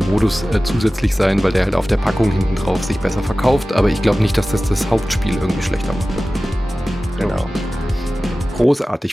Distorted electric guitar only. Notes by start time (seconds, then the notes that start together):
Already playing: F3 C4 F4
1.98 G3 D4 G4
3.61 G3 D4 G4
4.72 G3 D4 G4
6.35 F3 C4 F4
7.46 F3 C4 F4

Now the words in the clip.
Modus äh, zusätzlich sein, weil der halt auf der Packung hinten drauf sich besser verkauft. Aber ich glaube nicht, dass das das Hauptspiel irgendwie schlechter macht dadurch. Glaube genau. ich nicht großartig.